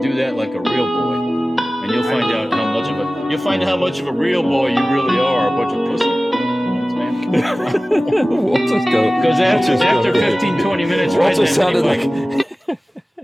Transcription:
0.00 0.58 B2 medium
0.00 0.27 G3 soft
0.00 0.64 B3 soft
0.00 0.30 D4 soft
0.31 0.62 D4 soft
0.63 2.49 E2 medium
0.63 1.58 G#4 medium
0.94 2.17 B2 soft
1.26 2.19 E3 soft
1.58 1.88 B4 medium
1.89 2.51 B3 soft
1.89 2.21 A4 medium
2.21 2.51 E3 soft
2.21 2.30 G#4 medium
2.52 3.45 F#2 medium
2.52 3.76 F#4 medium
2.84 3.46 D3 soft
3.16 3.47 D4 soft
3.47 4.41 F#2 medium
3.80 4.42 C#3 soft
4.11 4.43 A#3 soft
4.44 6.30 F#2 medium
4.76 5.37 C#3 soft
4.76 5.09 G4 medium
5.07 6.30 F#3 soft
5.07 6.01 F#4 medium
5.38 6.31 C#3 soft
5.71 6.32 A#3 soft
6.01 6.33 C#4 medium
6.01 6.32 A#4 medium
6.33 8.19 B2 medium
6.33 7.55 B4 medium
6.65 7.26 F#3 soft
6.96 7.89 D4 soft
7.27 8.19 F#3 soft
7.59 8.20 F#4 soft
7.91 8.21 D4 medium
8.22 10.07 E2 medium
8.54 9.16 B2 soft
8.54 8.86 G4 medium
8.85 10.08 E3 soft
8.85 9.83 F#4 medium
9.17 10.09 B2 soft
9.49 10.10 G3 medium
9.79 10.10 B3 medium
9.79 10.13 A#4 medium
10.13 11.05 F#2 medium
10.13 10.95 B4 medium
10.43 11.05 D3 soft
10.75 11.06 D4 soft
10.95 11.37 A#4 medium
11.07 12.44 F#2 medium
11.38 12.01 C#3 soft
11.70 12.44 A#3 soft
12.02 12.44 C#3 soft
12.34 12.44 C#4 soft
12.40 12.44 G4 medium

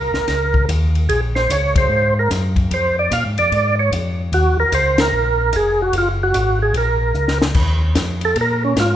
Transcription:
0.00 0.11 C2 medium
0.00 0.65 A#4 medium
0.13 0.20 C2 soft
0.13 snare soft
0.28 0.67 C#2 medium
0.28 kick soft
0.28 snare soft
0.28 ride medium
0.54 kick medium
0.69 1.08 D#2 medium
0.69 kick soft
0.69 hi-hat pedal soft
0.69 ride medium
0.95 ride soft
1.09 1.48 A#1 medium
1.09 1.21 G#4 medium
1.09 kick soft
1.09 ride medium
1.35 1.50 C5 medium
1.35 snare soft
1.49 1.88 C#2 medium
1.49 1.74 C#5 medium
1.49 kick soft
1.49 hi-hat pedal medium
1.49 ride medium
1.76 2.14 C5 medium
1.76 kick medium
1.76 ride medium
1.89 2.29 G#2 medium
2.19 2.31 A#4 medium
2.30 2.69 F#2 medium
2.30 kick soft
2.30 snare soft
2.30 hi-hat pedal soft
2.30 ride medium
2.56 kick medium
2.56 ride soft
2.71 3.10 F2 medium
2.71 2.96 C5 medium
2.71 kick soft
2.71 ride medium
2.99 3.13 D5 medium
3.11 3.24 A#2 medium
3.11 3.24 F5 medium
3.11 kick soft
3.11 hi-hat pedal medium
3.11 ride medium
3.26 3.38 G#2 medium
3.38 3.51 F2 medium
3.38 3.75 D5 loud
3.38 ride soft
3.52 3.91 G#2 medium
3.52 kick soft
3.52 ride soft
3.79 3.92 C#5 medium
3.92 4.31 F2 medium
3.92 kick soft
3.92 hi-hat pedal soft
3.92 ride medium
4.32 4.56 D#2 medium
4.32 4.57 F#4 loud
4.32 kick soft
4.32 ride medium
4.58 4.65 D#2 soft
4.58 4.74 A#4 loud
4.72 5.12 C#2 medium
4.72 5.00 C5 medium
4.72 kick soft
4.72 hi-hat pedal soft
4.72 ride medium
4.98 5.56 A#4 loud
4.98 snare medium
4.98 ride medium
5.12 5.52 A#1 medium
5.53 5.92 F1 medium
5.53 5.81 G#4 medium
5.53 kick soft
5.53 hi-hat pedal medium
5.53 ride medium
5.82 5.96 F#4 medium
5.93 6.33 F#1 medium
5.93 kick soft
5.93 ride medium
5.98 6.09 F4 medium
6.23 6.59 F#4 medium
6.34 6.73 G#1 medium
6.34 kick soft
6.34 hi-hat pedal medium
6.34 ride medium
6.62 6.76 G#4 medium
6.74 7.13 A#1 medium
6.74 7.38 A#4 medium
6.74 kick soft
6.74 ride medium
7.14 7.54 C#2 medium
7.14 hi-hat pedal medium
7.28 snare soft
7.42 snare medium
7.54 7.94 D#2 medium
7.54 kick medium
7.54 crash medium
7.95 8.35 F2 medium
7.95 kick soft
7.95 snare medium
7.95 hi-hat pedal medium
7.95 ride medium
8.21 8.37 A4 medium
8.21 ride soft
8.36 8.75 A#2 medium
8.36 kick soft
8.36 ride medium
8.41 8.64 A#4 medium
8.64 8.77 C#4 medium
8.76 8.95 G#2 medium
8.76 8.95 F4 medium
8.76 kick soft
8.76 snare medium
8.76 hi-hat pedal soft
8.76 ride medium

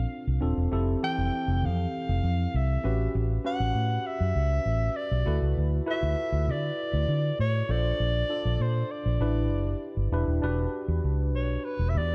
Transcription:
0.00 0.41 C4 medium
0.00 0.41 D4 medium
0.00 0.42 F4 medium
0.00 0.42 A4 medium
0.00 0.43 F5 loud
0.27 0.38 C2 medium
0.41 0.53 D#1 medium
0.41 0.64 C4 medium
0.41 0.65 D4 medium
0.41 0.65 F4 medium
0.41 0.65 A4 medium
0.58 0.68 E1 medium
0.72 0.94 F1 loud
0.72 0.95 C4 medium
0.72 0.95 E4 medium
0.72 0.95 G4 medium
0.72 0.95 A4 medium
1.03 1.95 E3 medium
1.03 1.94 C4 medium
1.03 1.95 G4 medium
1.03 1.95 A4 medium
1.03 1.67 G5 loud
1.18 1.29 F1 medium
1.48 1.65 F1 medium
1.63 1.85 F2 medium
1.63 2.58 F5 medium
2.09 2.20 F1 medium
2.24 2.46 F2 loud
2.54 2.76 C2 medium
2.54 3.16 E5 medium
2.84 3.07 A1 medium
2.84 3.32 C#4 medium
2.84 3.33 F#4 medium
2.84 3.33 G4 medium
2.84 3.33 B4 medium
3.15 3.37 A1 medium
3.45 4.37 C#4 medium
3.45 4.37 F#4 medium
3.45 4.37 G4 medium
3.45 4.37 B4 medium
3.45 4.08 F#5 loud
3.60 3.71 A1 medium
3.75 3.97 A2 medium
4.06 4.98 E5 medium
4.21 4.32 F#2 medium
4.36 4.58 C#2 medium
4.66 4.88 A1 medium
4.96 5.57 D5 medium
5.11 5.23 B1 medium
5.26 5.38 D2 medium
5.26 5.75 E4 medium
5.26 5.75 F#4 medium
5.26 5.75 A4 medium
5.26 5.75 B4 medium
5.42 5.53 C#2 medium
5.57 5.79 D2 medium
5.86 6.79 E4 medium
5.86 5.94 F4 medium
5.86 6.79 A4 medium
5.86 6.79 B4 medium
5.90 6.82 F#4 medium
5.90 6.53 E5 loud
6.03 6.14 D2 loud
6.32 6.49 D2 medium
6.48 6.70 D3 medium
6.48 7.40 D5 medium
6.93 7.04 D2 medium
7.08 7.30 D3 medium
7.39 7.61 A2 medium
7.39 7.72 C#5 medium
7.69 7.91 A#1 medium
7.69 8.18 D4 medium
7.69 8.18 F4 medium
7.69 8.18 A4 medium
7.69 8.18 C5 medium
7.69 8.63 D5 loud
8.00 8.22 A#1 loud
8.29 9.19 D4 medium
8.29 9.21 F4 medium
8.29 9.21 A4 medium
8.29 9.22 D5 medium
8.45 8.56 A#1 medium
8.60 8.82 A#2 medium
8.60 8.92 C5 medium
8.91 9.82 D5 medium
9.06 9.17 A#1 medium
9.20 9.51 A1 loud
9.20 9.94 D4 medium
9.20 9.94 E4 medium
9.20 9.94 G4 medium
9.20 9.94 B4 medium
9.51 9.74 F#1 medium
9.97 10.08 G1 medium
10.12 10.23 E1 medium
10.12 10.35 D4 medium
10.12 10.36 E4 medium
10.12 10.36 G4 medium
10.12 10.36 B4 medium
10.28 10.39 D#1 medium
10.42 10.65 E1 medium
10.42 11.35 D4 medium
10.42 11.35 F#4 medium
10.42 11.35 G4 medium
10.42 11.35 B4 medium
10.88 10.99 E2 medium
11.04 11.34 C#2 medium
11.34 11.56 B1 medium
11.34 11.66 C#5 medium
11.64 11.91 B4 medium
11.79 11.96 E1 medium
11.89 11.99 E5 medium
11.95 12.14 E2 medium
11.95 12.14 D5 loud

